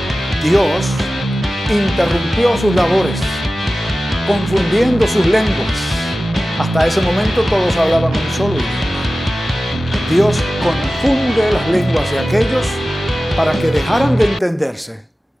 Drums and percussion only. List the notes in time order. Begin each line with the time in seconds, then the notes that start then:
0.10 kick, china
0.32 kick
0.54 kick, china
1.00 kick, snare, china
1.44 kick, china
1.66 kick
1.88 kick, china
2.11 kick
2.33 kick, china
2.77 kick, snare, china
3.22 kick, china
3.45 kick
3.67 kick, crash, china
3.90 kick
4.12 kick, china
4.57 kick, snare, china
5.02 kick, china
5.24 kick
5.47 kick, china
5.69 kick
5.91 kick, china
6.36 kick, snare, china
6.81 kick, china
7.03 kick
7.25 kick, china
7.48 kick
7.70 kick, china
8.14 kick, snare, china
8.60 kick, china
8.82 kick
9.05 kick, china
9.27 kick
9.49 kick, china
9.93 kick, snare, china
10.39 kick, china
10.62 snare
10.73 floor tom
10.84 kick, crash, china
11.06 kick
11.30 china
11.52 kick
11.74 snare, china
11.97 kick
12.20 china
12.42 kick
12.64 kick, china
13.09 kick, china
13.31 kick
13.53 snare, china
13.76 kick
13.99 china
14.22 kick